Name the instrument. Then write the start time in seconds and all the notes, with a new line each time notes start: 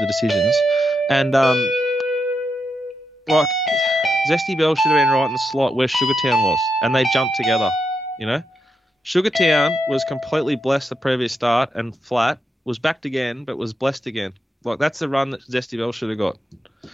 overdriven electric guitar
Already playing: E5
0.30 D5
1.43 B4
3.30 F#5
3.68 E5
4.05 G5
4.78 A5
5.95 B5
6.32 A5
7.05 G5
7.44 F#5
9.35 E5